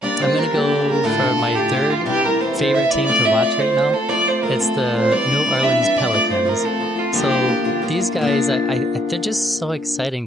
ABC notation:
X:1
M:6/8
L:1/8
Q:3/8=118
K:Gdor
V:1 name="Fiddle"
d c B G2 B | A3 G2 F | G B c c e d | d e d c2 A |
d c B A2 c | d3 e2 d | d c B A2 F | G4 z2 |
z6 | z6 |]
V:2 name="Steel-string acoustic guitar"
[G,B,DG] [B,DG] [G,B,DG] [G,B,DG] [G,B,DG] [B,DG] | [D,,A,,D,A,DF] [D,A,DF] [D,A,DF] [D,,A,,D,A,DF] [D,A,DF] [D,A,DF] | [C,E,G,CE] [G,CE] [E,G,CE] [C,E,G,CE] [E,G,CE] [G,CE] | [F,A,CF] [A,CF] [F,A,CF] [F,A,CF] [F,A,CF] [A,CF] |
[F,A,CF] [A,CF] [F,A,CF] [F,A,CF] [F,A,CF] [A,CF] | [E,G,CD] [G,CD] [E,G,CD] [E,G,CD] [E,G,CD] [G,CD] | [F,A,CF] [A,CF] [F,A,CF] [F,A,CF] [F,A,CF] [A,CF] | [G,,D,F,B,DF] [F,B,DF] [F,B,DF] [G,,D,F,B,DF] [F,B,DF] [F,B,DF] |
[G,,D,F,B,DF]6- | [G,,D,F,B,DF]6 |]